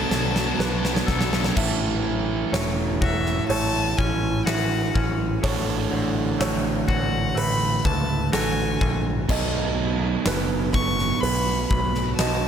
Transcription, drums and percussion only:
0.11 snare loud
0.36 snare loud
0.60 snare loud
0.85 snare loud
0.96 snare loud
1.08 kick medium
1.08 snare loud
1.21 snare loud
1.33 snare loud
1.44 snare loud
1.57 kick loud
1.57 crash loud
2.54 snare loud
2.54 open hi-hat medium
3.02 kick loud
3.26 snare soft
3.50 open hi-hat medium
3.99 kick medium
4.47 snare loud
4.47 open hi-hat medium
4.95 kick medium
5.44 kick loud
5.44 open hi-hat medium
6.41 snare loud
6.41 open hi-hat medium
6.88 kick loud
7.37 open hi-hat medium
7.85 kick medium
8.33 snare loud
8.33 open hi-hat medium
8.81 kick medium
9.29 kick loud
9.29 crash loud
10.26 snare loud
10.26 open hi-hat medium
10.74 kick medium
10.99 snare soft
11.23 open hi-hat medium
11.71 kick medium
11.95 snare soft
12.19 snare loud
12.19 open hi-hat medium

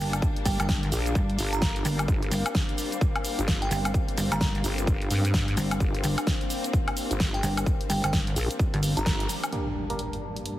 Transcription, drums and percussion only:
0.13 closed hi-hat medium
0.13 cabasa soft
0.13 high woodblock medium
0.22 kick loud
0.22 cabasa soft
0.36 closed hi-hat medium
0.46 kick medium
0.46 open hi-hat loud
0.46 cabasa medium
0.60 closed hi-hat medium
0.60 cabasa soft
0.60 high woodblock medium
0.69 kick loud
0.69 snare loud
0.69 cabasa soft
0.83 closed hi-hat soft
0.92 open hi-hat loud
0.92 cabasa medium
1.06 closed hi-hat medium
1.06 cabasa soft
1.15 kick loud
1.15 cabasa soft
1.30 closed hi-hat soft
1.39 open hi-hat loud
1.39 cabasa medium
1.53 closed hi-hat medium
1.53 cabasa soft
1.62 kick loud
1.62 snare loud
1.62 cabasa soft
1.76 closed hi-hat soft
1.85 open hi-hat loud
1.85 cabasa medium
1.99 closed hi-hat medium
1.99 cabasa soft
1.99 high woodblock medium
2.08 kick loud
2.08 cabasa soft
2.23 closed hi-hat medium
2.32 open hi-hat loud
2.32 cabasa medium
2.46 closed hi-hat medium
2.46 cabasa soft
2.46 high woodblock medium
2.55 kick loud
2.55 snare loud
2.55 cabasa soft
2.69 closed hi-hat soft
2.78 open hi-hat loud
2.78 cabasa medium
2.92 closed hi-hat medium
2.92 cabasa soft
3.01 kick loud
3.01 cabasa soft
3.16 closed hi-hat soft
3.16 high woodblock medium
3.25 open hi-hat loud
3.25 cabasa medium
3.39 closed hi-hat medium
3.39 cabasa soft
3.48 kick loud
3.48 snare loud
3.48 cabasa soft
3.62 closed hi-hat medium
3.71 open hi-hat medium
3.71 cabasa medium
3.85 closed hi-hat medium
3.85 cabasa soft
3.85 high woodblock medium
3.94 kick loud
3.94 cabasa soft
4.09 closed hi-hat medium
4.18 open hi-hat loud
4.18 cabasa medium
4.32 closed hi-hat medium
4.32 cabasa soft
4.32 high woodblock medium
4.41 kick loud
4.41 snare loud
4.41 cabasa soft
4.55 closed hi-hat soft
4.64 open hi-hat medium
4.64 cabasa medium
4.78 closed hi-hat medium
4.78 cabasa soft
4.87 kick loud
4.87 cabasa soft
5.02 closed hi-hat soft
5.11 open hi-hat loud
5.11 cabasa medium
5.25 closed hi-hat medium
5.25 cabasa soft
5.34 kick loud
5.34 snare loud
5.34 cabasa soft
5.48 closed hi-hat medium
5.57 open hi-hat medium
5.57 cabasa medium
5.71 closed hi-hat medium
5.71 cabasa soft
5.71 high woodblock medium
5.80 kick loud
5.80 cabasa soft
5.95 closed hi-hat medium
6.04 open hi-hat loud
6.04 cabasa medium
6.18 closed hi-hat medium
6.18 cabasa soft
6.18 high woodblock medium
6.27 kick loud
6.27 snare loud
6.27 cabasa soft
6.41 closed hi-hat soft
6.50 open hi-hat medium
6.50 cabasa medium
6.64 closed hi-hat medium
6.64 cabasa soft
6.73 kick loud
6.73 cabasa soft
6.88 closed hi-hat soft
6.88 high woodblock medium
6.97 open hi-hat loud
6.97 cabasa medium
7.11 closed hi-hat medium
7.11 cabasa soft
7.20 kick loud
7.20 snare loud
7.20 cabasa soft
7.34 closed hi-hat medium
7.43 open hi-hat medium
7.43 cabasa medium
7.57 closed hi-hat medium
7.57 cabasa soft
7.57 high woodblock medium
7.66 kick loud
7.66 cabasa soft
7.81 closed hi-hat medium
7.90 open hi-hat loud
7.90 cabasa medium
8.04 closed hi-hat medium
8.04 cabasa soft
8.04 high woodblock medium
8.13 kick loud
8.13 snare loud
8.13 cabasa soft
8.27 closed hi-hat soft
8.36 open hi-hat medium
8.36 cabasa medium
8.51 closed hi-hat medium
8.51 cabasa soft
8.59 kick loud
8.59 cabasa soft
8.74 closed hi-hat soft
8.83 open hi-hat loud
8.83 cabasa medium
8.97 closed hi-hat medium
8.97 cabasa soft
9.06 kick loud
9.06 snare loud
9.06 cabasa soft
9.20 closed hi-hat medium
9.29 open hi-hat medium
9.29 cabasa medium
9.44 closed hi-hat medium
9.44 cabasa soft
9.44 high woodblock medium
9.53 closed hi-hat medium
9.90 closed hi-hat soft
9.99 closed hi-hat medium
10.13 closed hi-hat soft
10.37 closed hi-hat medium
10.46 closed hi-hat medium

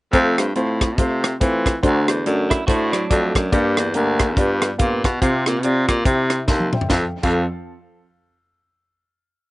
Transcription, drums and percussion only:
0.13 kick medium
0.13 closed hi-hat medium
0.38 cross-stick loud
0.38 closed hi-hat medium
0.55 closed hi-hat medium
0.81 kick medium
0.81 cross-stick loud
0.81 closed hi-hat medium
0.98 kick loud
0.98 closed hi-hat medium
1.24 cross-stick medium
1.24 closed hi-hat medium
1.41 kick medium
1.41 closed hi-hat medium
1.66 kick medium
1.66 cross-stick medium
1.66 closed hi-hat medium
1.83 kick medium
1.83 closed hi-hat medium
2.08 cross-stick loud
2.08 closed hi-hat medium
2.26 closed hi-hat medium
2.51 kick medium
2.51 cross-stick medium
2.51 closed hi-hat medium
2.68 kick loud
2.68 closed hi-hat medium
2.93 cross-stick medium
2.93 closed hi-hat medium
3.11 kick medium
3.11 closed hi-hat medium
3.35 kick medium
3.35 cross-stick loud
3.35 closed hi-hat medium
3.53 kick loud
3.53 closed hi-hat medium
3.77 cross-stick loud
3.77 closed hi-hat medium
3.94 closed hi-hat medium
4.19 kick medium
4.19 cross-stick loud
4.19 closed hi-hat medium
4.37 kick medium
4.37 closed hi-hat medium
4.62 cross-stick medium
4.62 closed hi-hat medium
4.79 kick loud
4.79 closed hi-hat medium
5.04 kick medium
5.04 cross-stick medium
5.04 closed hi-hat medium
5.22 kick medium
5.22 closed hi-hat medium
5.46 cross-stick loud
5.46 closed hi-hat medium
5.63 closed hi-hat medium
5.88 kick medium
5.88 cross-stick medium
5.88 closed hi-hat medium
6.05 kick loud
6.05 closed hi-hat medium
6.30 cross-stick medium
6.30 closed hi-hat medium
6.48 kick loud
6.48 snare medium
6.60 high tom soft
6.73 mid tom medium
6.81 floor tom medium
6.90 kick medium
6.90 snare medium
7.23 kick medium
7.23 crash medium

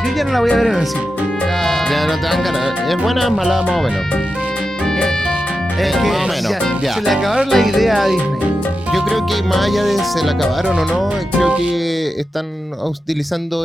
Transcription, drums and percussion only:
0.05 short guiro medium
0.05 maracas medium
0.27 short guiro medium
0.27 maracas soft
0.49 cowbell loud
0.49 long guiro medium
0.49 maracas medium
0.94 cowbell medium
0.94 short guiro medium
0.94 maracas medium
1.17 cowbell medium
1.17 short guiro medium
1.17 maracas soft
1.40 cowbell loud
1.40 long guiro medium
1.40 maracas medium
1.86 cowbell medium
1.86 short guiro medium
1.86 maracas medium
2.08 cowbell medium
2.08 short guiro medium
2.08 maracas soft
2.31 cowbell loud
2.31 long guiro medium
2.31 maracas medium
2.54 maracas medium
2.76 cowbell medium
2.76 short guiro medium
2.76 maracas medium
2.99 short guiro medium
2.99 maracas soft
3.21 cowbell loud
3.21 long guiro medium
3.21 maracas medium
3.44 maracas medium
3.66 cowbell medium
3.66 short guiro medium
3.66 maracas medium
3.89 short guiro medium
3.89 maracas soft
4.11 cowbell loud
4.11 long guiro medium
4.11 maracas medium
4.56 cowbell medium
4.56 short guiro medium
4.56 maracas medium
4.79 cowbell medium
4.79 short guiro medium
4.79 maracas soft
5.01 cowbell loud
5.01 long guiro medium
5.01 maracas medium
5.47 cowbell medium
5.47 short guiro medium
5.47 maracas medium
5.70 cowbell medium
5.70 short guiro medium
5.70 maracas soft
5.92 cowbell medium
5.92 long guiro loud
5.92 maracas loud
6.60 cowbell loud
6.60 long guiro medium
6.60 maracas loud
7.05 cowbell loud
7.05 long guiro loud
7.05 maracas medium
7.50 cowbell loud
7.50 long guiro loud
7.50 maracas loud
7.73 cowbell loud
7.73 long guiro medium
7.73 maracas medium
7.95 maracas medium
8.17 cowbell medium
8.17 short guiro medium
8.17 maracas medium
8.40 cowbell medium
8.40 short guiro medium
8.40 maracas soft
8.62 cowbell loud
8.62 long guiro medium
8.62 maracas medium
9.08 cowbell medium
9.08 short guiro medium
9.08 maracas medium
9.31 cowbell medium
9.31 short guiro medium
9.31 maracas soft
9.52 cowbell loud
9.52 long guiro medium
9.52 maracas medium
9.97 cowbell medium
9.97 short guiro medium
9.97 maracas medium
10.20 short guiro medium
10.20 maracas soft
10.42 cowbell loud
10.42 long guiro medium
10.42 maracas medium
10.65 maracas medium
10.87 cowbell medium
10.87 short guiro medium
10.87 maracas medium
11.10 short guiro medium
11.10 maracas soft
11.32 low bongo loud
11.32 long guiro loud
11.32 maracas loud

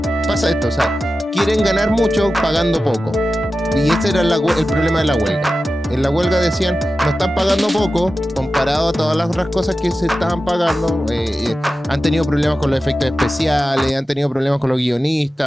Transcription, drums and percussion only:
0.04 closed hi-hat medium
0.24 closed hi-hat medium
0.42 closed hi-hat medium
0.62 closed hi-hat medium
0.81 clap loud
0.81 closed hi-hat medium
1.01 closed hi-hat medium
1.20 closed hi-hat medium
1.39 clap medium
1.39 closed hi-hat soft
1.39 open hi-hat medium
1.45 closed hi-hat medium
1.50 closed hi-hat medium
1.54 closed hi-hat medium
1.59 closed hi-hat medium
1.79 closed hi-hat medium
1.97 closed hi-hat medium
2.04 closed hi-hat medium
2.10 closed hi-hat soft
2.17 closed hi-hat medium
2.36 clap loud
2.36 closed hi-hat medium
2.56 closed hi-hat medium
2.75 closed hi-hat medium
2.94 closed hi-hat medium
3.14 closed hi-hat medium
3.33 closed hi-hat medium
3.52 closed hi-hat medium
3.59 closed hi-hat medium
3.65 closed hi-hat soft
3.72 closed hi-hat medium
3.91 clap loud
3.91 closed hi-hat medium
4.10 closed hi-hat medium
4.30 closed hi-hat medium
4.49 clap medium
4.49 open hi-hat medium
4.68 closed hi-hat medium
4.88 closed hi-hat medium
5.07 closed hi-hat medium
5.14 closed hi-hat medium
5.20 closed hi-hat soft
5.26 closed hi-hat medium
5.46 clap loud
5.46 closed hi-hat medium
5.65 closed hi-hat medium
5.84 closed hi-hat medium
6.04 closed hi-hat medium
6.23 closed hi-hat medium
6.43 closed hi-hat medium
6.62 closed hi-hat medium
6.81 closed hi-hat medium
7.01 clap loud
7.01 closed hi-hat medium
7.20 closed hi-hat medium
7.39 snare medium
7.39 closed hi-hat medium
7.50 snare medium
7.59 snare medium
7.59 closed hi-hat soft
7.59 open hi-hat medium
7.64 closed hi-hat medium
7.69 snare loud
7.69 closed hi-hat medium
7.73 closed hi-hat medium
7.78 closed hi-hat medium
7.98 closed hi-hat medium
8.17 closed hi-hat medium
8.23 closed hi-hat medium
8.30 closed hi-hat soft
8.36 closed hi-hat medium
8.55 clap loud
8.55 closed hi-hat medium
8.75 closed hi-hat medium
8.94 closed hi-hat medium
9.13 closed hi-hat medium
9.33 closed hi-hat medium
9.53 closed hi-hat medium
9.72 closed hi-hat medium
9.78 closed hi-hat medium
9.85 closed hi-hat soft
9.91 closed hi-hat medium
10.10 clap loud
10.10 closed hi-hat medium
10.30 closed hi-hat medium
10.49 closed hi-hat medium
10.68 clap medium
10.68 open hi-hat medium
10.88 closed hi-hat medium
11.08 closed hi-hat medium
11.26 closed hi-hat medium
11.33 closed hi-hat medium
11.39 closed hi-hat soft
11.46 closed hi-hat medium
11.65 clap loud
11.65 closed hi-hat medium
11.85 closed hi-hat medium
12.04 closed hi-hat medium
12.23 closed hi-hat medium
12.43 closed hi-hat medium
12.62 closed hi-hat medium
12.81 closed hi-hat medium
13.01 closed hi-hat medium
13.20 clap loud
13.20 closed hi-hat medium
13.39 closed hi-hat medium
13.59 closed hi-hat medium
13.78 clap medium
13.78 closed hi-hat soft
13.78 open hi-hat medium
13.83 closed hi-hat medium

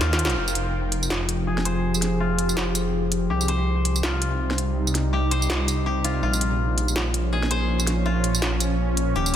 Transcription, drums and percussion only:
0.01 snare medium
0.13 snare medium
0.19 closed hi-hat medium
0.25 snare loud
0.30 closed hi-hat soft
0.48 tambourine medium
0.55 closed hi-hat medium
0.92 closed hi-hat medium
1.03 tambourine medium
1.10 snare loud
1.29 closed hi-hat medium
1.58 snare soft
1.65 closed hi-hat medium
1.94 tambourine medium
2.02 snare soft
2.02 closed hi-hat medium
2.39 closed hi-hat medium
2.49 tambourine medium
2.57 snare loud
2.75 closed hi-hat medium
2.75 tambourine medium
3.12 closed hi-hat medium
3.41 tambourine medium
3.48 closed hi-hat medium
3.85 closed hi-hat medium
3.96 tambourine medium
4.03 snare loud
4.22 closed hi-hat medium
4.51 snare soft
4.58 closed hi-hat medium
4.87 tambourine medium
4.95 snare soft
4.95 closed hi-hat medium
5.31 closed hi-hat medium
5.42 tambourine medium
5.50 snare loud
5.68 closed hi-hat medium
5.68 tambourine medium
6.05 closed hi-hat medium
6.33 tambourine medium
6.41 closed hi-hat medium
6.78 closed hi-hat medium
6.88 tambourine medium
6.96 snare loud
7.14 closed hi-hat medium
7.43 snare soft
7.51 closed hi-hat medium
7.80 tambourine medium
7.87 snare soft
7.87 closed hi-hat medium
8.24 closed hi-hat medium
8.35 tambourine medium
8.42 snare loud
8.60 closed hi-hat medium
8.60 tambourine medium
8.97 closed hi-hat medium
9.26 tambourine medium

